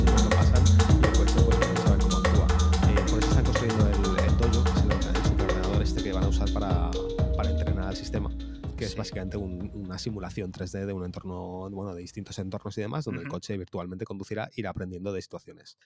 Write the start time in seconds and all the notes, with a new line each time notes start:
Already playing: A#1
0.07 closed hi-hat, darbuka tek, shaker
0.16 G#3, darbuka ka, shaker
0.31 F2, cross-stick, closed hi-hat, darbuka tek, shaker
0.40 G#3, kick, shaker
0.55 closed hi-hat, darbuka tek, shaker
0.65 G#3, shaker
0.79 A#1, closed hi-hat, darbuka tek, shaker
0.89 D#4, kick, shaker
1.03 kick, cross-stick, closed hi-hat, darbuka tek
1.13 A#1 F4, shaker
1.27 closed hi-hat, darbuka tek, shaker
1.37 A#4, kick, shaker
1.51 A#2, closed hi-hat, darbuka tek, shaker
1.61 F3, cross-stick, darbuka ka, shaker
1.76 closed hi-hat, darbuka tek, shaker
1.86 G#1 G#3, kick, shaker
2.00 closed hi-hat, darbuka tek, shaker
2.10 F#3, shaker
2.24 D#2, cross-stick, closed hi-hat, darbuka tek, shaker
2.34 F#3, kick, shaker
2.49 closed hi-hat, darbuka tek, shaker
2.58 F#3, shaker
2.73 G#1, closed hi-hat, darbuka tek, shaker
2.83 C#4, kick, darbuka ka, shaker
2.96 cross-stick, closed hi-hat, darbuka tek
3.07 G#1 D#4, shaker
3.22 closed hi-hat, darbuka tek, shaker
3.31 G#4, kick, shaker
3.45 G#2, closed hi-hat, darbuka tek, shaker
3.55 D#3, cross-stick, darbuka ka, shaker
3.69 closed hi-hat, darbuka tek, shaker
3.80 G#1 G#3, kick, shaker
3.93 closed hi-hat, darbuka tek, shaker
4.03 F#3, darbuka ka, shaker
4.18 D#2, cross-stick, closed hi-hat, darbuka tek, shaker
4.27 F#3, kick, shaker
4.42 closed hi-hat, darbuka tek, shaker
4.52 F#3, shaker
4.66 G#1, closed hi-hat, darbuka tek, shaker
4.76 C#4, kick, shaker
4.90 kick, cross-stick, closed hi-hat, darbuka tek
5.00 G#1 C4, shaker
5.15 closed hi-hat, darbuka tek, shaker
5.25 D#4, kick, shaker
5.39 G#1 F#4, closed hi-hat, darbuka tek, shaker
5.49 D#3, cross-stick, darbuka ka, shaker
5.63 closed hi-hat, darbuka tek, shaker
5.73 D#1 D#4, kick, shaker
5.89 shaker
5.97 C#4, shaker
6.12 A#1, shaker
6.21 C#4, kick, shaker
6.37 shaker
6.46 C#4, shaker
6.60 D#1, shaker
6.70 G#4, kick, shaker
6.94 D#1 A#4, shaker
7.09 shaker
7.18 D#5, kick, shaker
7.33 D#2, shaker
7.43 A#3, shaker
7.58 shaker
7.67 D#1 D#4, kick, shaker
7.82 shaker
7.91 C#4, shaker
8.06 A#1, shaker
8.15 C#4, kick, shaker
8.30 shaker
8.40 C#4, shaker
8.54 D#1, shaker
8.63 G#4, kick, shaker
8.78 kick
8.88 D#1 A#4, shaker
9.03 shaker
9.12 D#5, kick, shaker
9.26 D#2, shaker
9.36 A#3, shaker
9.51 shaker
9.60 F1 F3, kick, shaker
9.75 shaker
9.84 D#3, shaker
9.99 C2, shaker
10.09 D#3, kick, shaker
10.24 shaker
10.33 D#3, shaker
10.47 F1, shaker
10.57 A#3, kick, shaker
10.81 F1 C4, shaker
10.97 shaker
11.06 F4, kick, shaker
11.20 F2, shaker
11.30 C3, shaker
11.45 shaker
11.54 F1 F3, kick, shaker
11.69 shaker
11.78 D#3, shaker
11.92 C2, shaker
12.02 D#3, kick, shaker
12.18 shaker
12.27 D#3, shaker
12.41 F1, shaker
12.51 A#3, kick, shaker
12.65 kick, shaker
12.75 F1 C4, shaker
12.90 shaker
12.99 F4, kick, shaker
13.14 F1, shaker
13.23 C3, shaker
13.38 shaker